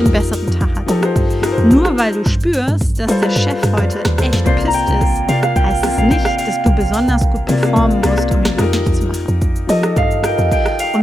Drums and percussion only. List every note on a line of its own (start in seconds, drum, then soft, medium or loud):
0.06 kick loud
0.06 shaker medium
0.20 shaker medium
0.33 open hi-hat medium
0.33 shaker loud
0.47 shaker medium
0.61 kick medium
0.61 shaker medium
0.75 shaker medium
0.88 open hi-hat medium
0.88 shaker medium
1.03 cross-stick loud
1.03 shaker medium
1.16 kick loud
1.16 shaker medium
1.30 shaker medium
1.43 cross-stick loud
1.43 open hi-hat medium
1.43 shaker medium
1.58 shaker medium
1.71 kick loud
1.71 shaker medium
1.85 cross-stick loud
1.85 shaker medium
1.98 open hi-hat medium
1.98 shaker medium
2.13 shaker soft
2.26 kick loud
2.26 shaker medium
2.40 shaker medium
2.53 open hi-hat medium
2.53 shaker loud
2.68 shaker medium
2.81 kick medium
2.81 shaker medium
2.95 shaker medium
3.08 open hi-hat medium
3.08 shaker medium
3.23 cross-stick loud
3.23 shaker medium
3.36 shaker medium
3.50 shaker medium
3.63 cross-stick loud
3.63 open hi-hat medium
3.63 shaker medium
3.77 cross-stick loud
3.77 shaker medium
3.91 shaker medium
4.05 cross-stick loud
4.05 snare medium
4.05 shaker medium
4.18 cross-stick loud
4.18 open hi-hat medium
4.18 shaker medium
4.33 snare medium
4.33 shaker medium
4.46 kick loud
4.46 shaker medium
4.60 shaker medium
4.73 open hi-hat medium
4.73 shaker loud
4.88 shaker medium
5.01 kick medium
5.01 shaker medium
5.15 shaker medium
5.29 open hi-hat medium
5.29 shaker medium
5.43 cross-stick loud
5.43 shaker medium
5.56 kick loud
5.56 shaker medium
5.70 shaker medium
5.83 cross-stick loud
5.83 open hi-hat medium
5.83 shaker medium
5.98 shaker medium
6.11 kick medium
6.11 shaker medium
6.25 cross-stick loud
6.25 shaker medium
6.38 open hi-hat medium
6.38 shaker medium
6.53 shaker medium
6.66 kick loud
6.66 shaker medium
6.80 shaker medium
6.94 open hi-hat medium
6.94 shaker loud
7.08 shaker medium
7.21 kick medium
7.21 shaker medium
7.36 shaker medium
7.49 open hi-hat medium
7.49 shaker medium
7.63 cross-stick loud
7.63 shaker medium
7.76 kick loud
7.76 shaker medium
7.91 shaker medium
8.03 cross-stick loud
8.03 open hi-hat medium
8.03 shaker medium
8.18 cross-stick loud
8.18 shaker medium
8.31 kick medium
8.31 shaker medium
8.45 cross-stick loud
8.45 snare medium
8.45 shaker medium
8.58 cross-stick loud
8.58 open hi-hat medium
8.58 shaker medium
8.73 snare medium
8.73 shaker medium
8.86 kick loud
8.86 shaker medium
9.01 shaker medium
9.14 open hi-hat medium
9.14 shaker loud
9.28 shaker medium
9.41 kick loud
9.41 shaker medium
9.56 shaker medium
9.69 open hi-hat medium
9.69 shaker medium
9.83 cross-stick loud
9.83 shaker medium
9.96 kick loud
9.96 shaker medium
10.11 shaker medium
10.24 cross-stick loud
10.24 open hi-hat medium
10.24 shaker medium
10.38 shaker medium
10.51 kick medium
10.51 shaker medium
10.66 cross-stick loud
10.66 shaker medium
10.79 open hi-hat medium
10.79 shaker medium
10.93 shaker medium